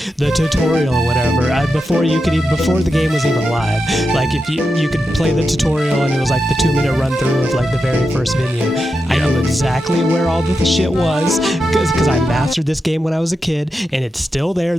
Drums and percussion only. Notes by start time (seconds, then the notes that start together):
0.24 long guiro
0.41 high conga
0.57 high conga, short guiro
0.73 high conga, short guiro
0.90 high conga, long guiro
1.23 high conga, short guiro
1.41 high conga, short guiro
1.57 long guiro
1.75 high conga
1.91 high conga, short guiro
2.08 high conga, short guiro
2.25 high conga, long guiro
2.58 high conga, short guiro
2.75 short guiro
2.91 long guiro
3.08 high conga
3.24 high conga, short guiro
3.41 high conga, short guiro
3.58 high conga, long guiro
3.91 high conga, short guiro
4.08 short guiro
4.25 long guiro
4.41 high conga
4.58 high conga, short guiro
4.74 short guiro
4.91 high conga, long guiro
5.07 high conga
5.24 high conga, short guiro
5.41 low conga, short guiro
5.58 long guiro
5.74 high conga
5.91 high conga, short guiro
6.08 short guiro
6.24 high conga, long guiro
6.58 high conga, short guiro
6.75 short guiro
6.91 long guiro
7.08 high conga
7.25 high conga, short guiro
7.42 high conga, short guiro
7.59 high conga, long guiro
7.93 high conga, short guiro
8.10 short guiro
8.27 long guiro
8.44 high conga
8.60 high conga, short guiro
8.77 short guiro
8.93 high conga, long guiro
9.27 high conga, short guiro
9.43 high conga, short guiro
9.60 long guiro
9.77 high conga
9.93 high conga, short guiro
10.09 short guiro
10.26 high conga, long guiro
10.60 high conga, short guiro
10.77 short guiro
10.94 long guiro
11.10 high conga
11.26 high conga, short guiro
11.44 short guiro
11.61 high conga, low conga, long guiro
11.94 high conga, short guiro
12.11 high conga, short guiro
12.27 low conga, long guiro
12.44 high conga